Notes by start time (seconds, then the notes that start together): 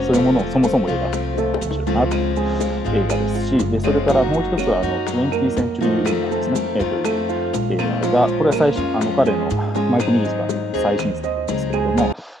Already playing: F1 A#3 C#4 F#4 C5
0.13 C3 F3 A3 C4 F4, high bongo, high conga, maracas
0.39 high conga, maracas
0.63 F3 A3 C4 F4 C5, high bongo, high conga, maracas
0.87 C2 F3 A3 C4 F4 F5, high bongo, high conga, maracas
1.12 F3 A3 C4 F4, high bongo, high conga, maracas
1.38 A3 A4, high bongo, high conga, maracas
1.54 high bongo
1.61 C#2, muted steel-string acoustic guitar stroke, high conga, maracas
1.71 low bongo
1.87 F3 A3 C4 F4, low bongo, high conga, maracas
2.11 C#3 F3 G#3 C4 F4, high bongo, high conga, claves, maracas
2.36 G#3 G#4, maracas
2.60 F3 G#3 C4 F4, high bongo, high conga, maracas
2.84 G#1 F3 G#3 C4 F4 F5, high bongo, maracas
3.09 F3 G#3 C4 F4 G#4, high bongo, high conga, claves, maracas
3.35 F4 F5, high bongo, high conga, maracas
3.59 F#1, muted steel-string acoustic guitar stroke, high bongo, low bongo, high conga, maracas
3.84 F3 G#3 C4 C#4 F4 C#5, high bongo, high conga, claves, maracas
4.08 F#3 A#3 D#4 F#4, high bongo, high conga, maracas
4.33 high conga, maracas
4.58 F#3 A#3 C#4 D#4 F#4 C#5, high bongo, high conga, claves, maracas
4.82 F#2 A#3 D#4 F#4 F#5, high bongo, high conga, maracas
5.07 F#3 A#3 D#4 F#4, high bongo, high conga, maracas
5.31 A#3 A#4, high bongo, high conga, claves, maracas
5.57 F2, muted steel-string acoustic guitar stroke, high bongo, low bongo, high conga, maracas
5.81 F3 A#3 D#4 F4 F#4, high bongo, high conga, maracas
6.05 C3 D#3 A3 C4 F4, high bongo, high conga, claves, maracas
6.31 A3 A4, high conga, maracas
6.55 D#3 A3 C4 F4, high bongo, high conga, maracas
6.79 F2 D#3 A3 C4 F4 F5, high bongo, high conga, maracas
7.04 D#3 A3 C4 F4 A4, high bongo, high conga, claves, maracas
7.29 F4 F5, high bongo, high conga, maracas
7.53 A#1, muted steel-string acoustic guitar stroke, high bongo, low bongo, high conga, maracas
7.78 D#3 A3 A#3 C4 F4 A#4, high bongo, high conga, claves, maracas
8.03 F3 G#3 C#4 F4, high bongo, maracas
8.28 high conga, maracas
8.51 F3 G#3 A#3 C#4 F4 A#4, high bongo, high conga, claves, maracas
8.76 F2 G#3 C#4 F4 F5, high bongo, high conga, maracas
9.01 F3 G#3 C#4 F4, high bongo, high conga, maracas
9.26 G#3 G#4, high bongo, high conga, claves, maracas
9.50 G#2, muted steel-string acoustic guitar stroke, high bongo, low bongo, high conga, maracas
9.74 G#3 C#4 F4 G#4, high bongo, high conga, maracas
9.99 D#3 F#3 C4 D#4 G#4, high bongo, high conga, claves, maracas
10.24 C4 C5 D#5, high conga, maracas
10.49 high bongo, high conga, maracas
10.74 D#2 F#3 C4 D#4 G#4 C5 D#5, high bongo, high conga, maracas
10.99 muted steel-string acoustic guitar stroke, high bongo, high conga, low conga, claves, maracas
11.23 C4 C5 D#5, high bongo, high conga, maracas
11.48 C#2 F#3 C4 D#4 G#4, high bongo, low bongo, high conga, maracas
11.73 G#3 G#4 G#5, high bongo, claves, maracas
11.97 C#3 F3 G#3 D#4 F4 G#4 G#5, high bongo, high conga, maracas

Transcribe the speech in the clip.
そういうものをそもそも描くっていうのが面白いなっていう 映画ですし、で、それからもう一つは、あの、20th Century Woman ですね、えーという 映画が、これは最新、あの、彼のマイク・ミルズ監督の最新作ですけれども、